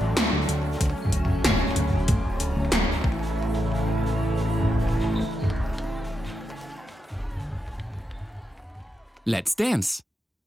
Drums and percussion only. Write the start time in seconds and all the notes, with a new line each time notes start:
0.17 snare, closed hi-hat
0.49 closed hi-hat
0.81 kick, closed hi-hat
1.12 closed hi-hat
1.44 snare, closed hi-hat
1.76 closed hi-hat
2.08 kick, closed hi-hat
2.40 closed hi-hat
2.72 snare, closed hi-hat
3.04 kick